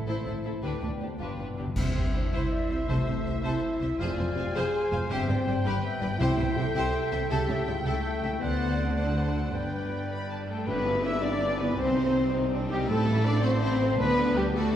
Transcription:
Already playing: A2 D3 C4 E4 C5
0.07 A1 A2 E3 E4 A4 C5 E5
0.25 A1 A2 E4 A4 C5
0.44 A1 A2 E4 A4 C5
0.62 D2 D3 B3 D4 G4 B4 G5
0.80 D2 D4 G4 B4 D5
1.00 D2 D4 G4 B4 C5
1.17 G1 G2 B3 D4 F4 B4 G5
1.28 G2
1.36 G1 G2 D4 F4 B4
1.40 G2 D4
1.51 G2
1.57 G1 G2 D4 F4 G4 B4
1.67 G2
1.76 C2 C3 C4 E4 C5 E5, concert bass drum, crash
1.87 G3
1.95 C2 C3 C4 G4 C5
2.05 E4
2.13 C2 C3 D4 C5
2.23 E4
2.31 C2 C3 E4 C5 E5
2.42 C6
2.52 D5 E5
2.60 C5
2.69 C2 C3 E4 C5
2.79 C4
2.88 C2 C3 A3 A4 C5
2.97 A3
3.06 C2 C3 C4 C5
3.15 E4
3.24 C2 C3 C5 E5
3.35 E4
3.43 C2 C3 E4 A4 C5 E5
3.53 C6
3.62 C5 E5
3.72 C5
3.81 C2 C3 E4 C5 E5
3.90 C4
3.99 F1 F2 F4 G#4 C5 D5 F5 G#5
4.09 C3
4.18 F1 F2 C4 C5
4.27 F4
4.35 F1 F2 G4 C5 F5
4.46 F4
4.55 F1 F2 G#4 C5 F5
4.65 C6
4.74 F5
4.83 C5
4.92 F1 F2 F4 C5 F5
5.01 C4
5.10 G1 G2 C4 G4 C5 E5 G5
5.19 D3
5.28 G1 G2 C4 C5 D5
5.37 D4
5.46 G1 G2 G4 C5 D5
5.55 C5
5.64 G1 G2 G4 B4
5.73 D3
5.83 B3 E5
5.92 D4
6.01 G1 G2 G4 B4 D5
6.10 B4
6.19 C2 C3 E4 G4 C5 E5 G5
6.29 G3
6.38 C2 C3 C4 C5
6.48 E4
6.56 C2 C3 G4 A4 C5 E5
6.66 C5
6.75 C2 C3 G4 C5 E5
6.85 G5
6.93 E5
7.02 G4
7.12 C2 C3 E4 C5 E5
7.20 C4
7.29 C#2 C#3 G4 A4 E5 G5
7.39 G3
7.48 C#2 C#3 A3 A4 C#5
7.58 E4
7.67 C#2 C#3 F4 G4 A4 E5
7.77 A4
7.84 C#2 C#3 A3 A4 E5 G5
7.96 G5
8.05 E5
8.14 G4
8.22 C#2 C#3 E4 A4 E5
8.32 A3
8.39 D2 D3 B3 C5 D5 F#5
8.43 F#5
8.50 A3
8.60 D4
8.70 F#4
8.77 C4 A4
8.88 D5
8.96 D4 A4 C5 D5 F#5
9.07 A5
9.16 B4 F#5
9.25 A4
9.34 F#4 A4
9.45 D4
9.53 G1 G2 B3 B4 D5 G5
9.63 D3
9.73 G3
9.82 D4
9.91 G4
10.01 D4
10.11 D5 B5
10.21 G5
10.30 D5 A5
10.39 G4
10.48 A3 D4 A4 G5 A5
10.58 G3
10.67 G1 G2 D3 B3 D4 B4 B5, tam-tam
10.77 G3
10.86 E3 E4
10.95 G4
11.04 D3 D4 E4 E5 E6
11.13 E5
11.22 E3 B3 D4 E4 D5 G5 D6
11.32 G4
11.41 D3 D4 E4
11.51 G3
11.59 D3 E3 B3 E4 B4 B5
11.69 G3
11.77 C2 C3 G3 C4 C5 C6
11.87 G3
11.96 D#3 D#4
12.06 G4
12.15 G3 B3 C4 D#4
12.24 D#5
12.33 D#3 C4 D#4 G5
12.43 G4
12.51 G3 C4 D4 D#4
12.62 G3
12.69 D#3 G3 C4 D#4 G4 G5
12.81 G3
12.87 A1 A2 A3 C4 E4 A4 A5
12.98 C4
13.07 E3 A3 E4
13.17 A4
13.24 A3 C4 D4 C5 D5 D6
13.35 E5
13.42 E3 A3 C4 F#4 C5 A5 C6
13.54 C5
13.61 A3 C4 E4 A4
13.81 E3 A3 C4
13.90 E3
13.99 D2 D3 B3 D4 B4 B5
14.18 G3 B3 G4
14.36 G3 B3 D4 G4 G5
14.47 G5
14.55 D3 A3 D4 F#4 A4 A5
14.65 D4

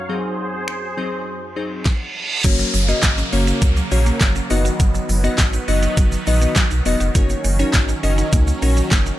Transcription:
Already playing: F#2 F#3
0.09 F#3 C4 D#4 G#4 C5
0.68 finger snap
0.97 F#3 C4 D#4 G#4 C5
1.27 reverse cymbal
1.56 F#3 C4 D#4 G#4 C5
1.85 kick, snare
2.44 F#1 C#3 F#3 A#3 C#4 F#4 A#4 C#5, kick, closed hi-hat, crash, downlifter, shaker
2.59 F#3, shaker
2.74 F#1 F#3, open hi-hat, shaker
2.88 A#3 C#4 F#4 A#4 D#5, shaker
3.03 G#1, kick, snare, clap, closed hi-hat, shaker
3.18 C#4, shaker
3.32 F#1 A#3 C#4 F#4 A#4 C#5, open hi-hat, shaker
3.47 C#4, shaker
3.62 C#2 F#3, kick, closed hi-hat, shaker
3.77 F#3, shaker
3.91 A#1 F#3 A#3 C#4 F#4 A#4 C#5, open hi-hat, shaker
4.06 A#3, shaker
4.21 F#1 F#3, kick, snare, clap, closed hi-hat, shaker
4.36 C#4, shaker
4.50 F#1 D#3 B3 D#4 F#4 B4 D#5, open hi-hat, shaker
4.65 F#4, shaker
4.79 F#1 F#3, kick, closed hi-hat, shaker
4.94 F#3, shaker
5.09 F#1 F#3, open hi-hat, shaker
5.24 B3 D#4 F#4 B4 D#5, shaker
5.38 G#1, kick, snare, clap, closed hi-hat, shaker
5.53 D#4, shaker
5.68 F#1 B3 D#4 F#4 B4 D#5, open hi-hat, shaker
5.83 D#4, shaker
5.97 F#1 F#3, kick, closed hi-hat, shaker
6.12 F#3, shaker
6.27 A#1 F#3 B3 D#4 F#4 B4 D#5, open hi-hat, shaker
6.41 B3, shaker
6.56 F#3, kick, snare, clap, closed hi-hat, shaker
6.71 B1 D#4, shaker
6.85 E1 B3 D#4 F#4 B4 D#5, open hi-hat, shaker
7.00 F1 F#4, shaker
7.15 F#1 F#3 A#3 C#4 D#4 F#4 A#4 C#5, kick, closed hi-hat, shaker
7.29 A#3, shaker
7.44 F#1 A#3, open hi-hat, shaker
7.59 C#4 D#4 F#4 A#4 C#5, shaker
7.73 G#1, kick, snare, clap, closed hi-hat, shaker
7.89 D#4, shaker
8.03 F#1 C#4 D#4 F#4 A#4 D#5, open hi-hat, shaker
8.18 D#4, shaker
8.32 C#2 A#3, kick, closed hi-hat, shaker
8.47 A#3, shaker
8.62 A#1 A#3 C#4 D#4 F#4 A#4 C#5, open hi-hat, shaker
8.77 C#4, shaker
8.91 F#1 A#3, kick, snare, clap, closed hi-hat, shaker
9.06 D#4, shaker

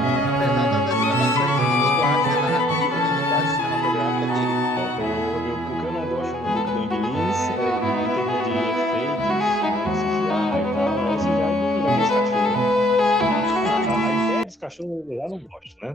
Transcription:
Already playing: C#4 G#4
0.03 B2 E5
0.16 D#5
0.24 C#3 G#4 C#5
0.47 B2
0.70 G#2
0.91 A2 C#4 A4 C#6
1.03 D#6
1.13 B2 E6
1.36 C#3 B5
1.47 C#6
1.58 B2 B3 G#4 D6
1.81 C#3
2.03 D3 B5
2.24 C#3 A4 A5
2.37 G#5
2.47 E3 A5
2.59 B5
2.70 D#3 C#6
2.81 B5
2.91 E3 C#4 A4 A5
3.14 C#3
3.37 D#3
3.59 B2 E4 G#4 G#5
3.72 A5
3.83 B5
4.06 F#5
4.18 G#5
4.29 D#4 F#4 A5
4.77 F#5
5.01 E2 E4 G#4 E5
5.73 G#4
5.86 A4
5.97 B4
6.21 F#4
6.34 G#4
6.44 E2 G#3 G#4 B4
6.56 A4
6.67 G#3 B4
6.90 G#3 F#4 B4
7.03 G#4
7.13 F#2 B3 A4 D#5
7.36 B3 D#5
7.59 B3 F#4 D#5
7.82 G#2 B3 E4 E5
7.95 D#4
8.05 B3 E4 E5
8.17 F#4
8.28 B3 G#4 E5
8.40 F#4
8.51 G#2 B3 E4 E5
8.73 B3 E5
8.96 B3 E5
9.18 C#2 G#3 E4 E5
9.29 F#4
9.40 G#3 G#4 E5
9.62 G#3 D#4 E5
9.75 E4
9.85 D#2 G#3 F#4 C5
10.07 G#3 C5
10.29 G#3 D#4 C5
10.51 E2 G#3 C#4 C#5
10.64 B3
10.74 G#3 C#4 C#5
10.86 D#4
10.96 G#3 E4 C#5
11.09 D#4
11.19 E2 G#3 C#4 C#5
11.42 G#3 C#5
11.65 G#3 C#5
11.87 B2 G#3 G#4 E5
12.00 A4
12.09 G#3 B4 E5
12.32 G#3 G#4 E5
12.45 A4
12.54 B2 G#3 B4 E5
12.77 G#3 E5
12.98 G#3 G#4 E5
13.20 C#2 A3 E4 E5
13.32 D4
13.43 A3 E4 E5
13.55 F#4
13.65 A3 G#4 E5
13.77 F#4
13.87 C#2 A3 E4 E5
14.10 A3 E5
14.32 A3 E5

